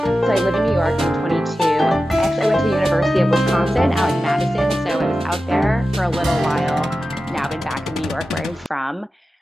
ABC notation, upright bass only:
X:1
M:4/4
L:1/8
Q:"Swing" 1/4=194
K:F
V:1 name="Upright bass" clef=bass
B,,,4 F,,,3 z | A,,,4 E,,,2 D,,2 | G,,,2 _D,,2 C,,4 | F,,2 C,2 C,,3 z |
F,,4 C,,3 E,, | F,,,8- | F,,,8 |]